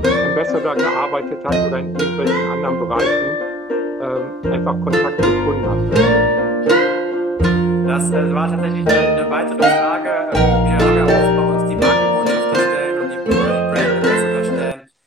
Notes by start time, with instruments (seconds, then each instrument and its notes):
0.02 upright bass F2, ukulele C4 F4 A#4 C5, resonator guitar played with a steel bar D5
0.47 ukulele C4 F4 C5
0.60 resonator guitar played with a steel bar C5
0.75 ukulele C4 F4 A#4 C5, resonator guitar played with a steel bar C5
1.20 ukulele C4 F4 C5
1.48 upright bass F2, ukulele C4 F4 A4 C5
1.52 resonator guitar played with a steel bar D#5
1.95 ukulele C4 F4 C5
1.99 resonator guitar played with a steel bar A#4
2.24 ukulele C4 F4 A4 C5, resonator guitar played with a steel bar C5
2.67 ukulele C4 F4 C5
2.95 upright bass A#1, ukulele D4 F4 A#4 C5
2.99 resonator guitar played with a steel bar D5
3.40 ukulele D4 F4 C5
3.70 ukulele D4 F4 A#4 C5
4.16 ukulele D4 F4 C5
4.43 upright bass F2, ukulele D4 F4 A#4 C5
4.88 steel-string acoustic guitar F3, ukulele D4 F4 C5
4.92 resonator guitar played with a steel bar F4 A4
5.18 upright bass G1, steel-string acoustic guitar F3, ukulele D4 F4 A#4 C5
5.23 resonator guitar played with a steel bar F4 A#4
5.63 upright bass A1, ukulele D4 F4 C5
5.91 upright bass A#1, steel-string acoustic guitar A#3, ukulele D4 F4 A#4 C5
5.95 resonator guitar played with a steel bar A#4 D5
6.37 ukulele D4 F4 C5
6.66 steel-string acoustic guitar F3, ukulele D4 F4 A#4 C5, resonator guitar played with a steel bar C5
6.70 resonator guitar played with a steel bar F4
7.11 ukulele D4 F4 C5
7.39 upright bass F2, steel-string acoustic guitar F3, ukulele D4 F4 A#4 C5
7.44 resonator guitar played with a steel bar F4 A#4
7.84 ukulele D4 F4 C5
8.12 ukulele D4 F4 A#4 C5
8.58 ukulele D4 F4 C5
8.85 upright bass D#2, steel-string acoustic guitar A#3, ukulele D#4 G4 A#4 D#5, resonator guitar played with a steel bar D#5
8.90 resonator guitar played with a steel bar A#4
9.31 ukulele D#4 G4 D#5
9.59 ukulele D#4 G4 A#4 D#5, steel-string acoustic guitar D#4, resonator guitar played with a steel bar G5
9.64 resonator guitar played with a steel bar D#5
10.05 ukulele D#4 G4 D#5
10.32 upright bass A#1, steel-string acoustic guitar B3, ukulele D#4 G4 A#4, resonator guitar played with a steel bar F#5
10.36 resonator guitar played with a steel bar A#4, ukulele D#5
10.49 steel-string acoustic guitar A#3, resonator guitar played with a steel bar F5
10.79 steel-string acoustic guitar F3, ukulele D#4 G4 D#5, resonator guitar played with a steel bar F4 A4
11.05 steel-string acoustic guitar G3, ukulele D#4 G4 A#4 D#5, resonator guitar played with a steel bar A#4
11.10 resonator guitar played with a steel bar G4
11.53 ukulele D#4 G4 D#5
11.78 upright bass F2, steel-string acoustic guitar A#3, ukulele C4 F4 A#4 C5, resonator guitar played with a steel bar D5
11.85 resonator guitar played with a steel bar A#4
12.23 steel-string acoustic guitar A#3, ukulele F4 C5, resonator guitar played with a steel bar D5
12.27 ukulele C4, resonator guitar played with a steel bar A#4
12.52 steel-string acoustic guitar F3, ukulele C4 F4 A#4 C5, resonator guitar played with a steel bar C5
12.58 resonator guitar played with a steel bar F4
13.00 ukulele C4 F4 C5
13.26 steel-string acoustic guitar C4, ukulele C4 F4 A4 C5
13.30 upright bass F2, resonator guitar played with a steel bar C5 D#5
13.72 steel-string acoustic guitar G3, ukulele C4 F4 C5, resonator guitar played with a steel bar A#4
13.78 resonator guitar played with a steel bar G4
14.01 steel-string acoustic guitar A3, ukulele C4 F4 A4 C5, resonator guitar played with a steel bar C5
14.07 resonator guitar played with a steel bar A4
14.48 ukulele C4 F4 C5
14.54 steel-string acoustic guitar G3
14.60 resonator guitar played with a steel bar A#4